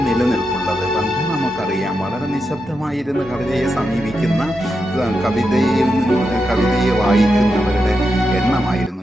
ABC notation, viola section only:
X:1
M:6/8
L:1/16
Q:3/8=40
K:F#m
V:1 name="Viola section"
F8- F z3 | [CF]2 [CF]2 [CF]2 [CF]2 [CF]2 [CF]2 | [DF]2 [DF]2 [DF]2 [DF]2 [DF]2 [DF]2 |]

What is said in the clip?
നിലനിൽപ്പുള്ളത്. പണ്ട് നമുക്കറിയാം വളരെ നിശബ്ദമായിരുന്ന കവിതയെ സമീപിക്കുന്ന കവിതയിൽ നിന്ന് കവിതയെ വായിക്കുന്നവരുടെ എണ്ണമായിരുന്നു.